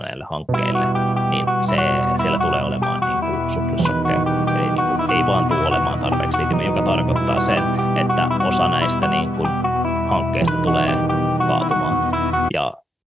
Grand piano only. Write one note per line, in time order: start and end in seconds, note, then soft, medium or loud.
0.49 3.78 B2 medium
0.54 3.81 G3 medium
0.59 3.83 E4 medium
3.79 6.47 E2 medium
3.79 6.49 B2 medium
3.86 6.51 D#3 medium
3.86 6.52 D#4 medium
6.51 7.14 E2 medium
6.51 7.09 B2 soft
6.51 7.16 F#3 soft
6.56 7.17 D#4 medium
7.11 10.40 B2 medium
7.16 10.43 G3 medium
7.21 10.45 E4 medium
10.41 12.50 E2 medium
10.41 12.50 B2 medium
10.48 12.50 D#3 medium
10.48 12.50 D#4 medium